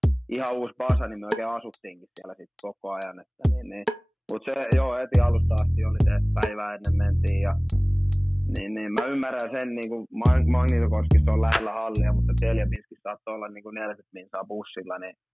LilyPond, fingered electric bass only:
\new Staff \with { instrumentName = "Fingered electric bass" } { \clef bass \time 6/8 \key ees \mixolydian \tempo 4. = 47 r2. | r2. | e,,4 gis,,8 r8 e,,4 | ges,,4 r2 |
ees,4 d,8 r8 bes,,4 | }